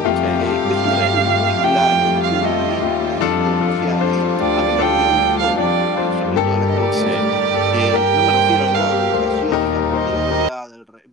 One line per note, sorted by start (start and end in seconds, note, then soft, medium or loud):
0.00 3.17 G4 medium
0.04 0.60 F2 loud
0.04 1.20 C3 medium
0.04 9.48 G3 medium
0.04 0.42 A3 loud
0.04 6.32 F4 medium
0.04 0.43 F4 loud
0.04 0.43 G4 loud
0.43 0.82 A3 medium
0.43 0.83 F4 medium
0.43 0.83 A4 medium
0.43 1.65 F5 loud
0.64 1.63 G2 medium
0.85 1.22 A3 medium
0.85 1.22 F4 medium
0.85 1.22 G4 medium
1.25 1.62 A3 medium
1.25 1.62 F4 medium
1.25 1.62 G4 medium
1.63 2.77 F2 medium
1.63 2.01 A3 medium
1.63 2.01 F4 medium
1.63 2.01 G4 loud
1.63 2.23 G5 loud
2.02 2.40 A3 medium
2.02 2.40 F4 medium
2.02 2.41 G4 medium
2.23 2.46 F5 medium
2.42 2.79 A3 medium
2.42 2.80 F4 medium
2.42 2.80 A4 medium
2.42 3.02 D#5 medium
2.80 3.18 D#2 medium
2.80 3.18 A3 medium
2.80 3.19 F4 medium
2.80 3.19 G4 medium
3.20 3.76 F2 loud
3.20 4.36 F3 medium
3.20 3.58 D4 loud
3.20 6.34 D4 medium
3.20 3.59 F4 loud
3.20 3.59 A4 loud
3.60 3.98 D4 medium
3.60 3.98 F4 medium
3.60 3.98 A4 medium
3.79 4.35 F2 medium
4.00 4.37 D4 medium
4.00 4.38 F4 medium
4.00 4.38 C5 medium
4.39 5.54 D2 loud
4.39 4.77 D4 medium
4.39 4.77 F4 medium
4.39 4.77 G4 medium
4.39 4.83 D5 loud
4.79 5.15 D4 loud
4.79 5.16 F4 medium
4.79 5.17 A4 loud
4.79 5.39 G5 loud
5.17 5.55 D4 medium
5.17 5.55 F4 medium
5.17 5.56 A4 medium
5.39 5.57 F5 medium
5.57 5.94 F2 medium
5.57 5.95 D4 medium
5.57 5.95 F4 medium
5.57 5.96 G4 medium
5.57 6.14 D5 medium
5.96 6.36 F2 medium
5.96 6.34 D4 medium
5.96 6.35 F4 medium
5.96 6.35 C5 medium
6.36 6.92 G2 loud
6.36 7.51 G2 medium
6.36 7.51 D3 medium
6.36 6.74 A#3 loud
6.36 9.49 G4 medium
6.36 6.74 G4 loud
6.36 6.75 A4 loud
6.69 6.79 D#5 medium
6.75 7.13 A#3 medium
6.75 7.13 G4 medium
6.75 7.14 A4 medium
6.75 7.97 D5 medium
6.94 7.50 A2 medium
7.14 7.52 G3 medium
7.14 7.52 G4 medium
7.14 7.53 A#4 medium
7.53 7.92 G2 medium
7.53 7.91 A#3 medium
7.53 7.92 G4 medium
7.53 7.92 A4 medium
7.93 9.09 G2 medium
7.93 8.31 A#3 medium
7.93 8.32 G4 medium
7.93 8.32 A#4 loud
7.93 8.76 G5 loud
8.33 8.71 A#3 medium
8.33 8.71 G4 medium
8.33 8.72 C5 medium
8.73 9.11 A#3 medium
8.73 9.11 G4 medium
8.73 9.11 A4 medium
8.73 9.33 F5 medium
9.12 9.50 D2 medium
9.12 9.50 A#3 medium
9.12 9.51 G4 medium
9.12 9.51 C5 medium
9.52 10.07 D#2 loud
9.52 10.49 A#2 medium
9.52 10.49 G3 medium
9.52 9.90 D#4 loud
9.52 10.49 D#4 medium
9.52 9.90 G4 loud
9.52 9.90 A#4 loud
9.92 10.29 D#4 medium
9.92 10.30 G4 medium
9.92 10.30 C5 medium
9.92 10.49 D#5 loud
10.12 10.49 D#2 medium
10.30 10.49 D#4 medium
10.30 10.49 G4 medium
10.30 10.49 A#4 medium